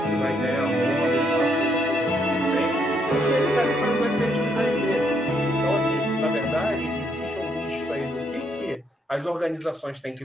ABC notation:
X:1
M:6/8
L:1/16
Q:3/8=55
K:Emix
V:1 name="Violin"
e12- | e6 d6 | e12- | e8- e2 z2 |]
V:2 name="Viola"
B12 | A6 B6- | B6 A6 | G8- G2 z2 |]
V:3 name="Violin"
E6 G6 | A6 B6 | B6 A6 | G6 G A B2 c2 |]
V:4 name="Grand piano"
G,, E B E B, E B E B, E B E | F,, E A E C E D,, D A D B, D | D,, E G E B, E C,, E A E A, E | E,, E G E B, E G E B, E G E |]
V:5 name="Cello"
z2 B, C D2 E2 D4 | z2 C E F2 G2 F2 G,2- | G,2 B, C D2 E4 A,2 | B,6 z6 |]